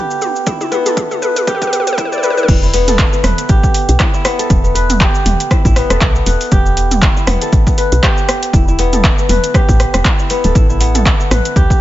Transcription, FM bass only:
2.49 E1
3.24 E1
3.49 A1
3.89 B1
4.50 E1
5.26 E1
5.65 A1
5.90 E1
6.01 B1
6.26 E1
6.52 E1
7.27 E1
7.53 A1
7.92 B1
8.54 E1
9.29 E1
9.69 A1
9.94 E1
10.45 D1
10.55 A1
11.31 A1
11.56 D2

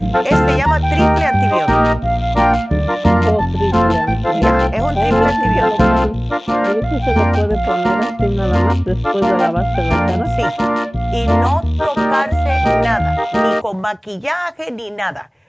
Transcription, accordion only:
0.14 C4 F4 A4
0.31 C4 F4 A4
0.99 D#4 G4 A#4
1.51 D#4 G4 C5
1.67 D#4 G4 A#4
2.35 D4 F4 A#4
2.88 D4 F4 A#4
3.04 D4 F4 A#4
3.73 C4 F4 A4
4.24 C4 F4 A4
4.42 C4 F4 A4
5.11 C4 F4 A4
5.62 C4 F4 A4
5.79 C4 F4 A4
6.31 D4 F4 A#4
6.48 D4 F4 A#4
7.16 D4 F4 A#4
7.68 D4 F4 A4
7.85 D4 F4 A#4
8.54 D4 F4 A#4
9.05 D4 F4 A4
9.22 D4 F4 A#4
9.90 D4 F4 A#4
10.42 D4 F4 A#4
10.58 D4 F4 A#4
11.27 D4 F4 A#4
11.80 D#4 G4 A#4
11.96 D#4 G4 A#4
12.65 D#4 G4 A#4
13.17 D#4 G4 A#4
13.34 D#4 G4 A#4

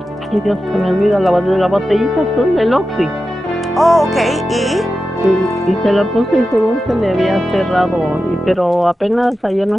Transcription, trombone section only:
0.07 A2 A3
0.64 A2 A3
1.22 A2 A3
1.78 A2 A3
2.88 A2 A3
3.44 A2 A3
4.02 A2 A3
4.57 A2 A3
5.16 A2 A3
5.72 A2 A3
6.28 A2 A3
6.85 B2 G#3
8.00 B2 G#3

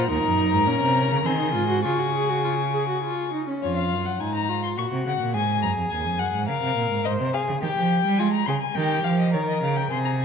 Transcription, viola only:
0.10 D#4
0.67 C#4
1.25 C4
1.39 D#4
1.54 F4
1.69 F#4
1.85 F4
1.99 F#4
2.14 G#4
2.29 F#4
2.44 F4
2.74 G#4
2.89 F#4
3.04 F4
3.34 D#4
3.48 C#4

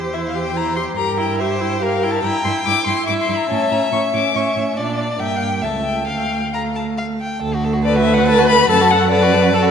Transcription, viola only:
Already playing: G4
0.14 E4
0.35 G4
0.56 E4
0.76 G4
0.97 G4
1.18 E4
1.40 G4
1.61 E4
1.82 G4
2.03 E4
2.24 E4
2.45 E4
2.65 E4
2.87 E4
3.08 E4
3.29 E4
3.50 C#4
3.72 C#4
3.92 C#4
4.14 C#4
4.35 C#4
4.56 C#4
4.76 D4
5.19 A#3
5.62 A3
6.08 A3
6.53 A3
7.85 B4
8.69 A4
9.12 B4
9.53 A4

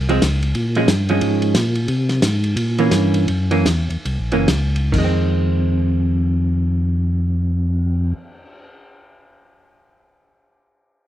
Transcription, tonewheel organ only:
Already playing: C2
0.22 C#2
0.55 A#2
0.88 G2
1.22 G#2
1.55 A#2
1.88 C3
2.23 G#2
2.56 A#2
2.91 G2
3.29 F#2
3.66 E2
3.90 E2
4.05 C2
4.20 A#1
4.34 F#1
4.48 C#2
4.93 F2

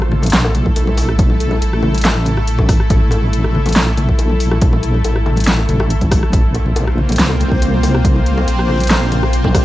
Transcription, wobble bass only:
Already playing: A1
0.33 A#1
1.62 A1
2.90 A1
3.76 A#1
5.05 A1
5.69 A1
6.33 A#1
7.19 C2
8.47 A#1

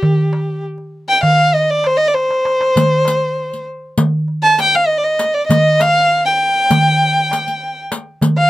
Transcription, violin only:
Already playing: G4
1.09 G5
1.23 F5
1.54 D#5
1.70 D5
1.86 C5
1.97 D#5
2.08 D5
2.13 C5
4.43 A5
4.62 G5
4.75 F5
4.86 D#5
4.98 D5
5.04 D#5
5.34 D5
5.47 D#5
5.81 F5
6.25 G5
8.37 F5

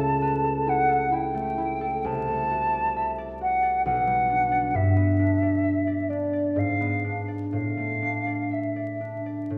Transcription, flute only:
Already playing: A5
0.69 F#5
1.13 G5
2.06 A5
3.42 F#5
3.85 F#5
4.75 E5
6.09 D5
6.58 F5
7.53 F5
8.53 E5

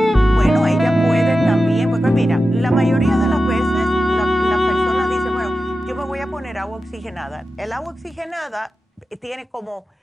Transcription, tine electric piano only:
Already playing: F#3 A3 B3 C#4 D#4 E4
0.44 A2 E3 G#3 B3 C#4 D#4
0.94 A2 E3 G#3 B3 C#4 D#5
1.41 A#2 F3 A3 C4 D4 D#4
1.49 E4
2.05 A#2 F3 A3 C4 D4 G4
2.70 A#2 F3 A3 C4 D4 E4
3.00 D2 F#3 A3 B3
3.06 C#4 E4

